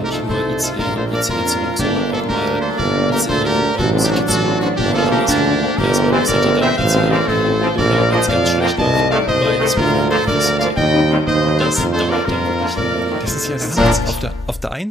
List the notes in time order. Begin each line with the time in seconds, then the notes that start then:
Already playing: C2 A3 D#4
0.04 G4 A#4
0.12 F3 A3 D#4 F4 A4, snare
0.29 C2 A4 C5, concert bass drum, snare
0.45 F3 A3 D#4
0.62 F3 A3 D#4 F4 A4
0.78 A#1 A#3 D4 F4 A#4, concert bass drum, snare
0.96 F3 A#3 D4 A4 C5
1.12 F3 A#3 D4 A#4 D5, snare
1.29 F2 F4 A#4, concert bass drum, snare
1.46 F3 A#3 D4
1.62 F3 A#3 D4, snare
1.79 G1 A#3 D4 G4, concert bass drum, snare, crash
1.96 G3 A#3 D4
2.12 G3 A#3 D4 F4 A4, snare
2.29 D2 G4 A#4, concert bass drum, snare
2.46 G3 A#3 D4
2.61 G3 A#3 D4 A4 C5
2.78 G1 A#4 D5, concert bass drum, snare
2.96 G3 A#3 D4
3.12 G3 A#3 D4 G4 A#4, snare
3.28 D2 A4 C5, concert bass drum, snare
3.45 G3 A#3 D4 G4 A#4
3.62 G3 A#3 D4, snare
3.78 A1 F#3 D4 F#4 A4, concert bass drum, snare, crash
3.95 F#3 C4 D4
4.04 D#4 G4
4.11 F#3 C4 D4 F#4, snare
4.28 A1 F#4 A4, concert bass drum, snare
4.45 F#3 C4 D4
4.61 F#3 C4 D4 F#4
4.77 G1 F3 A#3 D4 G4, concert bass drum, snare
4.94 F3 A#3 D4 F4 A4
5.11 F3 A#3 D4 G4 A#4
5.28 D2 D4 G4, concert bass drum, snare
5.45 F3 A#3 D4
5.63 F3 A#3 D4
5.78 G1 G4 A#4, concert bass drum, snare, crash
5.95 E3 C4 G4
6.11 E3 C4 G4 A4 C5, snare
6.27 G1 A#4 D5, concert bass drum, snare
6.44 E3 C4 G4
6.61 E3 C4 G4 C5 E5
6.77 A1 C5 F5, concert bass drum, snare
6.94 F3 C4 F4
7.11 F3 C4 F4 A#4 D5, snare
7.28 A1 A4 C5, concert bass drum, snare
7.44 F3 C4 F4
7.61 F3 C4 F4, snare
7.78 A#1 A#4 D5, concert bass drum, snare, crash
7.95 F3 A#3 F4
8.11 F3 A#3 F4 C5 D#5, snare
8.28 F2 D5 F5, concert bass drum, snare
8.44 F3 A#3 F4
8.60 F3 A#3 F4 D#5 G5
8.78 C2 D#5 A5, concert bass drum, snare
8.94 D#3 A3 A4
9.10 D#3 A3 A4 D5 F5, snare
9.28 C2 C5 D#5, concert bass drum, snare
9.44 D#3 A3 A4
9.60 D#3 A3 A4, snare
9.77 D2 F4 A#4, concert bass drum, snare, crash
9.94 F3 A#3 F4
10.10 F3 A#3 F4 A4 C5, snare
10.27 D2 A#4 D5, concert bass drum, snare
10.44 F3 A#3 F4
10.59 F3 A#3 F4 D5 F5
10.76 D#2 D#5 G5, concert bass drum, snare
10.93 G3 C4 D#4
11.10 D#3 G3 C4 D#4, snare
11.27 D#2 C5 D#5, concert bass drum, snare
11.44 G3 C4 D#4
11.60 D#3 G3 C4 D#4 A4 C5, snare
11.76 F2 F4 A#4, concert bass drum, snare, crash
11.92 F3 A#3 D4 A4 C5
12.10 D3 F3 A#3 D4 A#4 D5, snare
12.26 F2 F4 A#4, concert bass drum, snare
12.43 F3 A#3 D4
12.60 D3 F3 A#3 D4
12.76 F2 A#4 D5, concert bass drum, snare
12.93 F3 A3 D#4
13.09 D#3 F3 A3 D#4
13.26 C2 A4 C5, concert bass drum, snare
13.44 F3 A3 D#4
13.60 D#3 F3 A3 D#4
13.76 A#2 F3 A#3 D4 A#4, concert bass drum, snare, crash